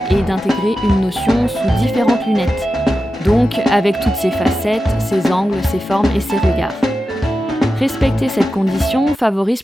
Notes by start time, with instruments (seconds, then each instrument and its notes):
Already playing: steel-string acoustic guitar E4, clean electric guitar F#5
0.00 steel-string acoustic guitar E3, snare
0.09 upright bass E1, steel-string acoustic guitar E2 B2 E3 G#3 B3 E4, upright piano B4 E5 G#5, kick, snare
0.36 steel-string acoustic guitar E3 G#3 B3 E4, upright piano B4 E5 G#5, muted upright bass stroke, snare
0.49 upright bass B1, steel-string acoustic guitar E3 G#3 B3 E4, upright piano B4 E5, clean electric guitar B5, snare, hi-hat pedal
0.75 upright bass G#1, steel-string acoustic guitar E3 G#3 B3 E4, upright piano B4 E5 F#5, clean electric guitar B5, snare
0.83 snare
0.89 upright bass B1, steel-string acoustic guitar E2 B2 E3 G#3 B3 E4, upright piano B4 E5 F#5, kick, snare
1.15 upright bass D2, steel-string acoustic guitar G#3 B3 E4, upright piano B4 E5 G#5, clean electric guitar G5, snare
1.19 steel-string acoustic guitar E3
1.29 upright bass G#1, steel-string acoustic guitar E3 G#3 B3, upright piano B4 G#5, clean electric guitar D5, snare, hi-hat pedal
1.33 steel-string acoustic guitar E4
1.43 clean electric guitar C5
1.54 steel-string acoustic guitar E3 G#3 B3 E4, upright piano B4 E5 B5, clean electric guitar E5, muted upright bass stroke, snare
1.62 snare
1.68 upright bass A1, steel-string acoustic guitar A2 E3 A3 C#4, upright piano C#5 E5 A5, clean electric guitar G5, kick, snare
1.72 steel-string acoustic guitar E4
1.83 clean electric guitar C5
1.93 steel-string acoustic guitar C#4 E4, clean electric guitar C5, upright piano C#5 E5 A5, muted upright bass stroke, snare
1.98 steel-string acoustic guitar A3
2.08 upright bass E2, steel-string acoustic guitar E3 A3 C#4 E4, upright piano C#5 E5 A5, clean electric guitar E5, snare, hi-hat pedal
2.22 clean electric guitar G5
2.33 upright bass C#2, steel-string acoustic guitar C#4 E4, clean electric guitar C5, upright piano C#5 E5 A5, snare
2.38 steel-string acoustic guitar A3, snare
2.47 upright bass E1, steel-string acoustic guitar E2 B2 E3 G#3 B3 E4, upright piano B4 E5 G#5, clean electric guitar C5, kick, snare
2.62 clean electric guitar E5
2.73 upright bass D2, steel-string acoustic guitar E3 G#3 B3 E4, upright piano B4 E5 G#5, clean electric guitar E5, snare
2.87 upright bass B1, steel-string acoustic guitar E3 G#3 B3 E4, upright piano B4 E5 G#5, snare, hi-hat pedal
3.13 steel-string acoustic guitar E3 G#3 B3 E4, upright piano B4 E5 F#5, muted upright bass stroke, snare
3.20 snare
3.27 upright bass A1, steel-string acoustic guitar A2 E3 A3 C#4 E4, upright piano C#5 E5 A5, kick, snare
3.52 steel-string acoustic guitar A3 C#4 E4, upright piano C#5 E5 A5, clean electric guitar E5, muted upright bass stroke, snare
3.66 upright bass E2, steel-string acoustic guitar E3 A3 C#4, upright piano C#5 E5 A5, clean electric guitar F#5, snare, hi-hat pedal
3.71 steel-string acoustic guitar E4
3.79 clean electric guitar E5
3.93 upright bass C#2, steel-string acoustic guitar C#4 E4, upright piano C#5 E5 F#5, clean electric guitar E5, snare
3.97 steel-string acoustic guitar A3, snare
4.05 upright bass E2, steel-string acoustic guitar A2 E3 A3, upright piano C#5 E5 G#5, clean electric guitar F#5, kick, snare
4.09 steel-string acoustic guitar C#4 E4
4.18 clean electric guitar E5
4.32 upright bass F#2, steel-string acoustic guitar C#4 E4, upright piano C#5 E5 A5, clean electric guitar E5, snare
4.36 steel-string acoustic guitar A3
4.45 upright bass E2, steel-string acoustic guitar E3 A3 C#4, upright piano C#5 E5 F#5, clean electric guitar F#5, snare, hi-hat pedal
4.49 steel-string acoustic guitar E4
4.59 clean electric guitar E5
4.71 steel-string acoustic guitar A3 C#4 E4, upright piano C#5 E5 A5, clean electric guitar E5, muted upright bass stroke, snare
4.79 snare
4.84 upright bass A1, steel-string acoustic guitar A2 E3 A3 C#4 E4, upright piano C#5 E5 A5, kick, snare
5.11 steel-string acoustic guitar A3 C#4 E4, upright piano C#5 E5 G#5, muted upright bass stroke, snare
5.25 upright bass E2, steel-string acoustic guitar E3 A3 C#4, upright piano C#5 E5 A5, snare, hi-hat pedal
5.29 steel-string acoustic guitar E4
5.50 upright bass C#2, steel-string acoustic guitar A3 C#4 E4, upright piano C#5 E5 A5, snare
5.58 snare
5.64 upright bass E2, steel-string acoustic guitar A2 E3 A3 C#4 E4, upright piano C#5 E5 G#5, kick, snare
5.90 upright bass F#2, steel-string acoustic guitar C#4 E4, upright piano C#5 E5 A5, snare
5.94 steel-string acoustic guitar A3
6.03 upright bass C#2, steel-string acoustic guitar E3 A3, upright piano C#5 E5 A5, snare, hi-hat pedal
6.07 steel-string acoustic guitar C#4 E4
6.30 steel-string acoustic guitar A3 C#4 E4, upright piano C#5 E5 B5, clean electric guitar A5, muted upright bass stroke, snare
6.36 snare
6.43 upright bass D2, steel-string acoustic guitar D3 A3 D4 F#4, upright piano D5 F#5 A5, clean electric guitar E5, kick, snare
6.69 steel-string acoustic guitar D4 F#4, clean electric guitar D5, upright piano D5 F#5 A5, muted upright bass stroke, snare
6.73 steel-string acoustic guitar A3
6.83 upright bass A2, steel-string acoustic guitar D3 A3 D4, clean electric guitar C5, upright piano D5 F#5 G#5, snare, hi-hat pedal
6.87 steel-string acoustic guitar F#4
7.08 upright bass F#2, steel-string acoustic guitar D4 F#4, clean electric guitar A4, upright piano D5 F#5 B5, snare
7.13 steel-string acoustic guitar A3, snare
7.22 upright bass A2, steel-string acoustic guitar D3 A3 D4 F#4, clean electric guitar E4, upright piano D5 F#5 A5, kick, snare
7.48 upright bass B2, steel-string acoustic guitar D4 F#4, clean electric guitar D#4, upright piano D5 F#5 A5, snare
7.52 steel-string acoustic guitar A3
7.61 upright bass A2, steel-string acoustic guitar D3 A3 D4, clean electric guitar D4, upright piano D5 F#5 A5, snare, hi-hat pedal
7.66 steel-string acoustic guitar F#4
7.87 steel-string acoustic guitar D4 F#4, clean electric guitar E4, upright piano D5 F#5 A5, muted upright bass stroke, snare
7.92 steel-string acoustic guitar A3, snare
8.01 upright bass A1, steel-string acoustic guitar A2 E3 A3 C#4, upright piano C#5 E5 A5, kick, snare
8.05 steel-string acoustic guitar E4
8.27 steel-string acoustic guitar C#4 E4, upright piano C#5 E5 A5, muted upright bass stroke, snare
8.32 steel-string acoustic guitar A3
8.40 upright bass E2, steel-string acoustic guitar E3 A3, upright piano C#5 E5 A5, snare, hi-hat pedal
8.44 steel-string acoustic guitar C#4 E4
8.66 upright bass C#2, steel-string acoustic guitar C#4 E4, upright piano C#5 E5 A5, snare
8.72 steel-string acoustic guitar A3, snare
8.80 upright bass E2, steel-string acoustic guitar A2 E3 A3, upright piano C#5 E5 A5, clean electric guitar E5, kick, snare
8.84 steel-string acoustic guitar C#4 E4
8.95 clean electric guitar F#5
9.06 upright bass F#2, steel-string acoustic guitar C#4 E4, clean electric guitar C#5, upright piano C#5 E5 B5, snare
9.11 steel-string acoustic guitar A3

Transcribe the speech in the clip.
et d'intégrer une notion sous différentes lunettes, donc avec toutes ses facettes, ses angles, ses formes et ses regards. Respecter cette condition favorise